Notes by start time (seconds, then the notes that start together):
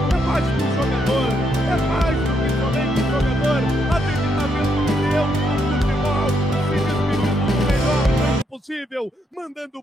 Already playing: G2 D3 G3 B3 D4 G4 D5
0.09 C2 C3 E3 G3 C4 E4 G4 A4 E5 C6, kick, crash
0.34 C2 A3, ride
0.47 G5
0.57 G2 E3 G3 C4 E4 A5, ride
0.61 G4
0.81 C2 C3 G3 A3 E4 G4, ride
0.85 C4
0.95 F#5
1.05 C2 C3 G3 C4 E4 G4 G5, snare, ride
1.20 snare
1.28 C2 E4, ride
1.42 A5
1.52 C2 G3 A3 C4 E4 G4, ride
1.56 G5
1.76 G1 E3 E5, ride
2.00 C2 C3 E3 G3 C4 E4 G4, kick, ride
2.14 F#5
2.23 C2 A3 G5, ride
2.48 C2 E3 G3 C4 E4 G4, ride
2.63 D5
2.71 C2 C3 G3 A3 C4 E4 G4 E5, ride
2.95 C2 C3 G3 C4 E4 G4, snare, ride
3.09 F#5
3.20 C2 E4 G5, kick, ride
3.42 C2 G3 A3 C4 E4 G4, ride
3.59 A5
3.67 C2 E3, ride
3.71 G5
3.90 G1 G2 D3 G3 B3 D4 G4 F#5 B5, kick, crash
4.07 F#5
4.14 G1 B3 E5, ride
4.38 D2 G3 B3 D4 G4 D5, ride
4.61 G1 G2 D3 G3 B3 D4 G4, ride
4.77 C5
4.85 G1 G2 D3 G3 B3 D4 G4 B4, snare, ride
5.01 snare
5.10 G1 D4, ride
5.23 D5
5.33 G1 G3 B3 D4 E5, ride
5.37 G4
5.57 D2, ride
5.71 F#5
5.80 G1 G2 D3 G3 B3 D4 G4 D5, kick, ride
6.05 G1 B3, ride
6.27 G1 G3 B3 D4 G4, ride
6.50 G1 G2 D3 G3 B3 D4 G4 E5, ride
6.74 G1 G2 D3 G3 B3 D4 G4 D5, snare
6.88 snare
6.99 G1 D4
7.12 snare
7.19 G1 G3 B3 B4
7.23 B3 D4 G4, snare
7.47 B1 F#3, snare
7.59 snare
7.69 C2 C3 E3 G3 C4 E4 G4 A4 E5 C6, kick, crash
7.73 C4
7.92 C2 A3, crash
8.05 kick
8.16 C2 E3 G3 C4 E4 G4, crash
8.22 E4